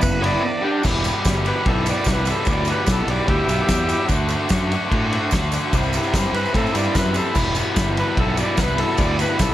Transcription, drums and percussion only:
0.01 kick, ride, tambourine
0.24 ride
0.83 kick, crash, tambourine
1.04 ride, tambourine
1.25 kick, snare, ride, tambourine
1.45 ride, tambourine
1.66 kick, ride
1.86 ride, tambourine
2.04 kick, snare, ride, tambourine
2.25 ride, tambourine
2.45 kick, ride, tambourine
2.65 ride, tambourine
2.86 kick, snare, ride, tambourine
3.08 ride, tambourine
3.28 kick, ride
3.49 ride, tambourine
3.68 kick, snare, ride, tambourine
3.89 ride, tambourine
4.09 kick, ride, tambourine
4.29 ride, tambourine
4.49 kick, snare, ride, tambourine
4.71 ride, tambourine
4.92 kick, ride
5.13 ride
5.31 kick, snare, ride, tambourine
5.42 tambourine
5.52 ride, tambourine
5.73 kick, ride, tambourine
5.83 tambourine
5.93 ride, tambourine
6.03 tambourine
6.13 kick, snare, ride, tambourine
6.34 ride, tambourine
6.45 tambourine
6.54 kick, ride, tambourine
6.67 tambourine
6.75 ride, tambourine
6.84 tambourine
6.95 kick, snare, ride, tambourine
7.14 ride, tambourine
7.25 tambourine
7.35 kick, crash, tambourine
7.55 ride, tambourine
7.76 kick, snare, ride, tambourine
7.97 ride, tambourine
8.17 kick, ride
8.37 ride, tambourine
8.57 kick, snare, ride, tambourine
8.78 ride
8.97 kick, ride, tambourine
9.19 ride, tambourine
9.39 kick, snare, ride, tambourine

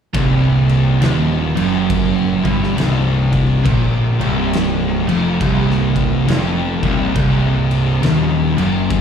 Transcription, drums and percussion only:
0.15 kick, crash
0.69 crash
1.02 snare, crash
1.57 crash
1.90 kick, crash
2.45 kick, crash
2.63 snare
2.78 snare, crash
3.33 kick, crash
3.66 kick, crash
4.21 crash
4.53 snare, crash
5.09 crash
5.41 kick, crash
5.71 snare
5.96 kick, crash
6.28 snare, crash
6.83 kick, crash
7.16 kick, crash
7.71 crash
8.03 snare, crash
8.58 crash
8.90 kick, crash

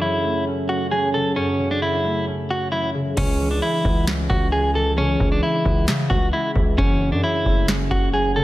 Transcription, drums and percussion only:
3.17 kick, crash
3.85 kick
4.07 snare
4.30 kick
5.20 kick
5.65 kick
5.88 snare
6.10 kick
6.56 kick
6.78 kick
7.46 kick
7.68 snare
7.91 kick

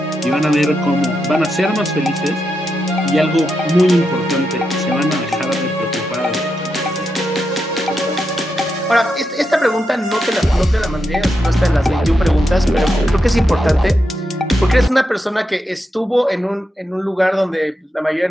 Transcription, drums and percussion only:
0.12 closed hi-hat
0.22 closed hi-hat
0.33 low woodblock
0.43 closed hi-hat
0.53 closed hi-hat
0.63 closed hi-hat
1.04 closed hi-hat
1.24 closed hi-hat
1.35 low woodblock
1.45 closed hi-hat
1.65 low woodblock
1.76 closed hi-hat
1.86 closed hi-hat
2.06 closed hi-hat, low woodblock
2.16 closed hi-hat
2.26 closed hi-hat
2.67 closed hi-hat
2.88 closed hi-hat
2.98 low woodblock
3.08 closed hi-hat
3.39 closed hi-hat
3.49 closed hi-hat
3.59 low woodblock
3.69 closed hi-hat
3.80 closed hi-hat
3.90 snare, closed hi-hat
4.30 snare, closed hi-hat
4.51 closed hi-hat
4.61 low woodblock
4.71 snare, closed hi-hat
4.92 low woodblock
5.02 closed hi-hat
5.12 snare, closed hi-hat
5.33 closed hi-hat, low woodblock
5.43 closed hi-hat
5.53 snare, closed hi-hat
5.94 snare, closed hi-hat
6.14 closed hi-hat
6.25 low woodblock
6.35 snare, closed hi-hat
6.65 closed hi-hat
6.75 snare, closed hi-hat
6.86 low woodblock
6.96 closed hi-hat
7.06 closed hi-hat
7.16 snare, closed hi-hat
7.37 snare
7.57 snare, closed hi-hat
7.77 snare, closed hi-hat
7.88 low woodblock
7.98 snare, closed hi-hat
8.18 snare, low woodblock
8.29 closed hi-hat
8.39 snare, closed hi-hat
8.59 snare, closed hi-hat, low woodblock
8.69 closed hi-hat
10.12 snare
10.22 snare
10.33 snare
10.43 kick, closed hi-hat, crash
10.63 kick, closed hi-hat
10.84 closed hi-hat
11.04 closed hi-hat
11.14 low woodblock
11.24 snare, closed hi-hat
11.45 closed hi-hat, low woodblock
11.55 snare
11.65 closed hi-hat
11.76 kick
11.86 closed hi-hat, low woodblock
12.06 kick, closed hi-hat
12.26 kick, closed hi-hat
12.47 closed hi-hat
12.67 closed hi-hat
12.78 snare, low woodblock
12.88 snare, closed hi-hat
13.08 closed hi-hat
13.18 kick
13.28 closed hi-hat
13.39 kick, low woodblock
13.49 closed hi-hat
13.69 kick, closed hi-hat
13.90 kick, closed hi-hat
14.10 closed hi-hat
14.30 closed hi-hat
14.41 low woodblock
14.51 snare, closed hi-hat
14.71 closed hi-hat, low woodblock
14.82 snare

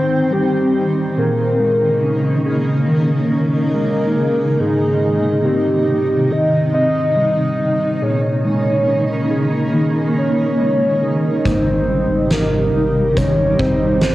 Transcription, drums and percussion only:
11.45 kick, closed hi-hat
12.31 snare, closed hi-hat
13.17 kick, closed hi-hat
13.59 kick
14.02 snare, closed hi-hat

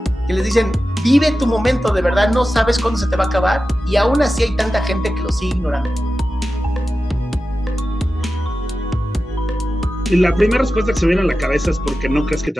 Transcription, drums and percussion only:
0.06 kick, closed hi-hat
0.40 cross-stick
0.51 closed hi-hat
0.74 kick, closed hi-hat
0.97 snare, closed hi-hat
1.42 closed hi-hat
1.65 kick
1.88 kick, closed hi-hat
2.22 cross-stick
2.33 closed hi-hat
2.56 kick, closed hi-hat
2.79 snare, closed hi-hat
3.13 cross-stick
3.24 closed hi-hat
3.69 kick, closed hi-hat
4.04 cross-stick
4.15 closed hi-hat
4.38 kick, closed hi-hat
4.60 snare, closed hi-hat
5.06 closed hi-hat
5.29 kick
5.51 kick, closed hi-hat
5.85 cross-stick
5.97 closed hi-hat
6.19 kick, closed hi-hat
6.42 snare, closed hi-hat
6.76 cross-stick
6.88 closed hi-hat
7.11 kick
7.33 kick, closed hi-hat
7.67 cross-stick
7.78 closed hi-hat
8.01 kick, closed hi-hat
8.24 snare, closed hi-hat
8.69 closed hi-hat
8.92 kick
9.15 kick, closed hi-hat
9.49 cross-stick
9.60 closed hi-hat
9.83 kick, closed hi-hat
10.06 snare, closed hi-hat
10.40 cross-stick
10.51 closed hi-hat
10.97 kick, closed hi-hat
11.31 cross-stick
11.42 closed hi-hat
11.65 kick, closed hi-hat
11.88 snare, closed hi-hat
12.33 closed hi-hat

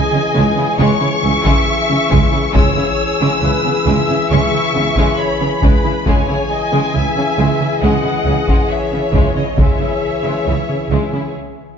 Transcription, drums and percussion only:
1.45 taiko
2.12 taiko
2.55 taiko
4.96 taiko
5.62 taiko
6.06 taiko
8.48 taiko
9.14 taiko
9.58 taiko

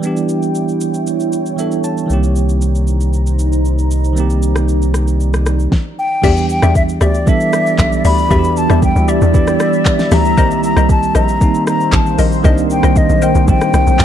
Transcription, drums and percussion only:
0.03 shaker
0.17 shaker
0.29 shaker
0.42 shaker
0.55 shaker
0.68 shaker
0.81 shaker
0.94 shaker
1.07 shaker
1.20 shaker
1.33 shaker
1.46 shaker
1.58 shaker
1.72 shaker
1.84 shaker
1.97 shaker
2.10 shaker
2.23 shaker
2.36 shaker
2.49 shaker
2.61 shaker
2.75 shaker
2.87 shaker
3.01 shaker
3.13 shaker
3.27 shaker
3.39 shaker
3.53 shaker
3.65 shaker
3.79 shaker
3.91 shaker
4.04 shaker
4.17 shaker
4.30 shaker
4.43 shaker
4.56 cross-stick, shaker
4.68 shaker
4.82 shaker
4.94 cross-stick, shaker
5.08 shaker
5.20 shaker
5.34 cross-stick, shaker
5.46 cross-stick, shaker
5.59 shaker
5.72 kick, snare
6.24 kick, crash, shaker
6.37 shaker
6.49 shaker
6.62 cross-stick, shaker
6.75 kick, shaker
6.89 shaker
7.01 cross-stick, shaker
7.14 shaker
7.27 kick, shaker
7.40 shaker
7.53 cross-stick, shaker
7.66 shaker
7.78 kick, clap, shaker
7.92 shaker
8.05 open hi-hat, shaker
8.18 shaker
8.31 kick, shaker
8.44 shaker
8.57 shaker
8.70 cross-stick, shaker
8.82 kick, shaker
8.96 shaker
9.08 shaker
9.22 shaker
9.34 kick, shaker
9.47 cross-stick, shaker
9.60 cross-stick, shaker
9.73 shaker
9.85 kick, clap, shaker
9.99 snare, shaker
10.11 cross-stick, snare, open hi-hat, shaker
10.25 shaker
10.38 kick, shaker
10.51 shaker
10.63 shaker
10.77 cross-stick, shaker
10.89 kick, shaker
11.03 shaker
11.15 cross-stick, shaker
11.28 shaker
11.41 kick, shaker
11.54 shaker
11.67 cross-stick, shaker
11.80 shaker
11.92 kick, clap, shaker
12.06 shaker
12.19 open hi-hat, shaker
12.32 shaker
12.44 kick, shaker
12.58 shaker
12.70 shaker
12.83 cross-stick, shaker
12.96 kick, shaker
13.10 shaker
13.22 shaker
13.35 shaker
13.48 kick, shaker
13.61 cross-stick, shaker
13.74 cross-stick, shaker
13.87 shaker
13.99 kick, clap, shaker

